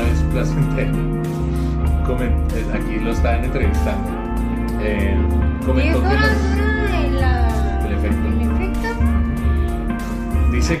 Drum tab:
CC |--------|x-------|--------|
RD |--------|-xxxxxxx|xxxxxxxx|
HH |xxxxxxxx|--------|--------|
TB |--------|--x---x-|--x---x-|
SD |--o---o-|--o---o-|--o---o-|
BD |o---oo-o|o---o---|o---oo-o|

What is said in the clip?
es placentero. Eh, aquí lo estaban entrevistando. Eh, ¿10 comentó que las- dura el, la- el efecto. el efecto? Dice